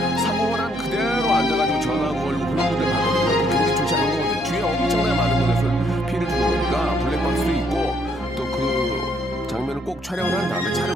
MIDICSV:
0, 0, Header, 1, 6, 480
1, 0, Start_track
1, 0, Key_signature, -4, "minor"
1, 0, Tempo, 460829
1, 784, Time_signature, 4, 2, 24, 8
1, 7509, Tempo, 495868
1, 10389, Tempo, 469116
1, 11159, End_track
2, 0, Start_track
2, 0, Title_t, "Violin section"
2, 0, Program_c, 0, 48
2, 0, Note_on_c, 0, 80, 103
2, 177, Note_off_c, 0, 80, 0
2, 187, Note_on_c, 0, 82, 107
2, 296, Note_on_c, 0, 80, 102
2, 307, Note_off_c, 0, 82, 0
2, 519, Note_off_c, 0, 80, 0
2, 532, Note_on_c, 0, 80, 100
2, 615, Note_off_c, 0, 80, 0
2, 772, Note_on_c, 0, 79, 118
2, 2411, Note_off_c, 0, 79, 0
2, 2693, Note_on_c, 0, 77, 115
2, 2776, Note_off_c, 0, 77, 0
2, 2938, Note_on_c, 0, 80, 108
2, 3171, Note_off_c, 0, 80, 0
2, 3174, Note_on_c, 0, 84, 107
2, 3414, Note_off_c, 0, 84, 0
2, 3418, Note_on_c, 0, 82, 122
2, 3501, Note_off_c, 0, 82, 0
2, 3653, Note_on_c, 0, 80, 109
2, 4007, Note_off_c, 0, 80, 0
2, 4026, Note_on_c, 0, 82, 115
2, 4138, Note_off_c, 0, 82, 0
2, 4144, Note_on_c, 0, 80, 105
2, 4370, Note_off_c, 0, 80, 0
2, 4382, Note_on_c, 0, 80, 109
2, 4615, Note_off_c, 0, 80, 0
2, 4622, Note_on_c, 0, 77, 113
2, 6298, Note_off_c, 0, 77, 0
2, 6533, Note_on_c, 0, 80, 106
2, 6869, Note_off_c, 0, 80, 0
2, 6902, Note_on_c, 0, 79, 84
2, 7013, Note_on_c, 0, 77, 87
2, 7017, Note_off_c, 0, 79, 0
2, 7380, Note_off_c, 0, 77, 0
2, 7384, Note_on_c, 0, 79, 77
2, 7498, Note_on_c, 0, 80, 97
2, 7504, Note_off_c, 0, 79, 0
2, 7736, Note_off_c, 0, 80, 0
2, 7738, Note_on_c, 0, 77, 85
2, 7971, Note_off_c, 0, 77, 0
2, 7977, Note_on_c, 0, 79, 82
2, 8329, Note_off_c, 0, 79, 0
2, 8350, Note_on_c, 0, 80, 72
2, 8396, Note_off_c, 0, 80, 0
2, 8466, Note_on_c, 0, 84, 92
2, 9885, Note_off_c, 0, 84, 0
2, 10375, Note_on_c, 0, 92, 95
2, 10719, Note_off_c, 0, 92, 0
2, 10744, Note_on_c, 0, 94, 94
2, 10860, Note_on_c, 0, 92, 100
2, 10864, Note_off_c, 0, 94, 0
2, 11088, Note_on_c, 0, 91, 110
2, 11102, Note_off_c, 0, 92, 0
2, 11159, Note_off_c, 0, 91, 0
2, 11159, End_track
3, 0, Start_track
3, 0, Title_t, "Violin section"
3, 0, Program_c, 1, 48
3, 0, Note_on_c, 1, 68, 82
3, 180, Note_off_c, 1, 68, 0
3, 182, Note_on_c, 1, 70, 85
3, 297, Note_on_c, 1, 68, 101
3, 304, Note_off_c, 1, 70, 0
3, 527, Note_off_c, 1, 68, 0
3, 539, Note_on_c, 1, 68, 95
3, 622, Note_off_c, 1, 68, 0
3, 776, Note_on_c, 1, 67, 91
3, 2413, Note_off_c, 1, 67, 0
3, 2687, Note_on_c, 1, 65, 93
3, 2770, Note_off_c, 1, 65, 0
3, 2929, Note_on_c, 1, 68, 95
3, 3167, Note_off_c, 1, 68, 0
3, 3167, Note_on_c, 1, 72, 110
3, 3403, Note_on_c, 1, 70, 101
3, 3405, Note_off_c, 1, 72, 0
3, 3649, Note_off_c, 1, 70, 0
3, 3650, Note_on_c, 1, 68, 99
3, 4002, Note_on_c, 1, 70, 88
3, 4005, Note_off_c, 1, 68, 0
3, 4053, Note_off_c, 1, 70, 0
3, 4133, Note_on_c, 1, 68, 94
3, 4360, Note_off_c, 1, 68, 0
3, 4373, Note_on_c, 1, 68, 98
3, 4456, Note_off_c, 1, 68, 0
3, 4611, Note_on_c, 1, 65, 93
3, 6258, Note_off_c, 1, 65, 0
3, 6541, Note_on_c, 1, 68, 89
3, 6874, Note_off_c, 1, 68, 0
3, 6890, Note_on_c, 1, 67, 79
3, 7013, Note_off_c, 1, 67, 0
3, 7019, Note_on_c, 1, 65, 80
3, 7380, Note_on_c, 1, 67, 72
3, 7383, Note_off_c, 1, 65, 0
3, 7505, Note_off_c, 1, 67, 0
3, 7506, Note_on_c, 1, 68, 85
3, 7730, Note_on_c, 1, 65, 71
3, 7735, Note_off_c, 1, 68, 0
3, 7807, Note_off_c, 1, 65, 0
3, 7967, Note_on_c, 1, 67, 70
3, 8322, Note_on_c, 1, 68, 62
3, 8324, Note_off_c, 1, 67, 0
3, 8451, Note_off_c, 1, 68, 0
3, 8461, Note_on_c, 1, 72, 72
3, 9882, Note_off_c, 1, 72, 0
3, 10390, Note_on_c, 1, 77, 68
3, 10391, Note_on_c, 1, 65, 68
3, 10502, Note_off_c, 1, 77, 0
3, 10503, Note_off_c, 1, 65, 0
3, 10518, Note_on_c, 1, 68, 57
3, 10518, Note_on_c, 1, 80, 59
3, 10633, Note_on_c, 1, 65, 63
3, 10633, Note_on_c, 1, 77, 61
3, 10635, Note_off_c, 1, 68, 0
3, 10635, Note_off_c, 1, 80, 0
3, 10752, Note_off_c, 1, 65, 0
3, 10752, Note_off_c, 1, 77, 0
3, 10757, Note_on_c, 1, 68, 60
3, 10758, Note_on_c, 1, 80, 59
3, 10862, Note_on_c, 1, 77, 60
3, 10864, Note_on_c, 1, 65, 62
3, 10874, Note_off_c, 1, 68, 0
3, 10874, Note_off_c, 1, 80, 0
3, 10976, Note_off_c, 1, 77, 0
3, 10977, Note_off_c, 1, 65, 0
3, 10994, Note_on_c, 1, 80, 63
3, 10995, Note_on_c, 1, 68, 59
3, 11110, Note_off_c, 1, 68, 0
3, 11110, Note_off_c, 1, 80, 0
3, 11118, Note_on_c, 1, 65, 62
3, 11122, Note_on_c, 1, 77, 61
3, 11159, Note_off_c, 1, 65, 0
3, 11159, Note_off_c, 1, 77, 0
3, 11159, End_track
4, 0, Start_track
4, 0, Title_t, "Cello section"
4, 0, Program_c, 2, 48
4, 0, Note_on_c, 2, 65, 82
4, 297, Note_on_c, 2, 60, 85
4, 304, Note_off_c, 2, 65, 0
4, 1247, Note_on_c, 2, 64, 86
4, 1253, Note_off_c, 2, 60, 0
4, 1718, Note_off_c, 2, 64, 0
4, 1731, Note_on_c, 2, 63, 95
4, 2201, Note_off_c, 2, 63, 0
4, 2202, Note_on_c, 2, 65, 90
4, 2676, Note_off_c, 2, 65, 0
4, 2686, Note_on_c, 2, 68, 99
4, 3632, Note_off_c, 2, 68, 0
4, 3652, Note_on_c, 2, 65, 95
4, 4130, Note_on_c, 2, 63, 92
4, 4133, Note_off_c, 2, 65, 0
4, 4615, Note_off_c, 2, 63, 0
4, 4621, Note_on_c, 2, 61, 89
4, 5560, Note_off_c, 2, 61, 0
4, 5578, Note_on_c, 2, 61, 83
4, 6045, Note_off_c, 2, 61, 0
4, 6050, Note_on_c, 2, 65, 91
4, 7503, Note_off_c, 2, 65, 0
4, 7506, Note_on_c, 2, 64, 77
4, 7977, Note_off_c, 2, 64, 0
4, 7978, Note_on_c, 2, 62, 63
4, 8450, Note_off_c, 2, 62, 0
4, 8461, Note_on_c, 2, 60, 62
4, 10118, Note_off_c, 2, 60, 0
4, 10386, Note_on_c, 2, 65, 84
4, 10836, Note_off_c, 2, 65, 0
4, 10864, Note_on_c, 2, 68, 85
4, 11159, Note_off_c, 2, 68, 0
4, 11159, End_track
5, 0, Start_track
5, 0, Title_t, "Viola section"
5, 0, Program_c, 3, 48
5, 0, Note_on_c, 3, 56, 67
5, 0, Note_on_c, 3, 60, 79
5, 740, Note_off_c, 3, 60, 0
5, 741, Note_off_c, 3, 56, 0
5, 774, Note_on_c, 3, 58, 81
5, 777, Note_on_c, 3, 52, 76
5, 1686, Note_off_c, 3, 58, 0
5, 1688, Note_off_c, 3, 52, 0
5, 1731, Note_on_c, 3, 53, 88
5, 1732, Note_on_c, 3, 60, 89
5, 4574, Note_off_c, 3, 53, 0
5, 4574, Note_off_c, 3, 60, 0
5, 4617, Note_on_c, 3, 53, 92
5, 4618, Note_on_c, 3, 61, 88
5, 6495, Note_off_c, 3, 61, 0
5, 6534, Note_on_c, 3, 62, 81
5, 8419, Note_off_c, 3, 62, 0
5, 8421, Note_off_c, 3, 53, 0
5, 8453, Note_on_c, 3, 56, 60
5, 8453, Note_on_c, 3, 65, 60
5, 9386, Note_off_c, 3, 56, 0
5, 9386, Note_off_c, 3, 65, 0
5, 9425, Note_on_c, 3, 55, 60
5, 9425, Note_on_c, 3, 64, 56
5, 10145, Note_off_c, 3, 64, 0
5, 10146, Note_off_c, 3, 55, 0
5, 10387, Note_on_c, 3, 68, 67
5, 10388, Note_on_c, 3, 56, 68
5, 10501, Note_off_c, 3, 56, 0
5, 10501, Note_off_c, 3, 68, 0
5, 10502, Note_on_c, 3, 65, 60
5, 10503, Note_on_c, 3, 60, 58
5, 10625, Note_on_c, 3, 56, 64
5, 10626, Note_on_c, 3, 68, 62
5, 10627, Note_off_c, 3, 65, 0
5, 10628, Note_off_c, 3, 60, 0
5, 10739, Note_on_c, 3, 60, 63
5, 10745, Note_on_c, 3, 65, 59
5, 10748, Note_off_c, 3, 56, 0
5, 10749, Note_off_c, 3, 68, 0
5, 10851, Note_on_c, 3, 56, 68
5, 10853, Note_on_c, 3, 68, 65
5, 10865, Note_off_c, 3, 60, 0
5, 10867, Note_off_c, 3, 65, 0
5, 10969, Note_on_c, 3, 60, 61
5, 10970, Note_off_c, 3, 56, 0
5, 10970, Note_on_c, 3, 65, 58
5, 10971, Note_off_c, 3, 68, 0
5, 11086, Note_on_c, 3, 68, 68
5, 11087, Note_on_c, 3, 56, 69
5, 11097, Note_off_c, 3, 60, 0
5, 11098, Note_off_c, 3, 65, 0
5, 11159, Note_off_c, 3, 56, 0
5, 11159, Note_off_c, 3, 68, 0
5, 11159, End_track
6, 0, Start_track
6, 0, Title_t, "Double bass section"
6, 0, Program_c, 4, 48
6, 0, Note_on_c, 4, 29, 78
6, 742, Note_off_c, 4, 29, 0
6, 778, Note_on_c, 4, 31, 83
6, 1730, Note_off_c, 4, 31, 0
6, 1730, Note_on_c, 4, 32, 86
6, 4615, Note_off_c, 4, 32, 0
6, 4619, Note_on_c, 4, 34, 96
6, 6534, Note_on_c, 4, 35, 86
6, 6537, Note_off_c, 4, 34, 0
6, 8421, Note_off_c, 4, 35, 0
6, 8460, Note_on_c, 4, 36, 68
6, 10152, Note_off_c, 4, 36, 0
6, 10384, Note_on_c, 4, 29, 94
6, 10812, Note_off_c, 4, 29, 0
6, 10868, Note_on_c, 4, 29, 88
6, 11159, Note_off_c, 4, 29, 0
6, 11159, End_track
0, 0, End_of_file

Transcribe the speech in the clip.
사고가 난 그대로 앉아가지고 전화 걸고 그런 분들 봤거든요. 그거 굉장히 좋지 않은 거거든요. 뒤에 엄청나게 많은 분들 손 피해를 주는 거니까 블랙박스도 있고 또그 장면을 꼭 촬영을 한 다음에 차를